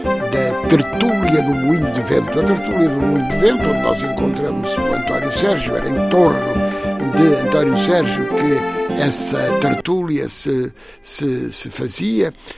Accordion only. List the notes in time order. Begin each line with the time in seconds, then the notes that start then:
0.05 C5
0.21 D5
0.34 E5
0.51 C5
0.65 D5
0.80 E5
0.93 G5
1.09 E5
1.24 F5
1.39 G5
1.53 F5
1.69 E5
1.82 D5
1.99 A#4
2.12 C5
2.28 D5
2.42 A#4
2.57 F5
2.71 E5
2.87 D5
2.97 A4 A#4
3.17 G5
3.31 E5
3.46 F5
3.59 E5
4.63 D5
4.77 C5
4.92 F5
5.06 E5
5.22 D5
5.36 C5
5.52 E5
5.67 D5
5.89 C5
5.97 D5
7.01 A#4
7.14 G4
7.30 D5
7.45 C5
7.61 A#4
7.74 G4
7.90 F4
8.03 G4
8.20 G4
8.33 A4
9.34 D5
9.48 C5
9.63 F5
9.77 E5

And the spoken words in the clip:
da tertúlia do moinho de vento. A tertúlia do moinho de vento, onde nós encontramos o António Sérgio, era em torno de António Sérgio que essa tertúlia se, se, se fazia.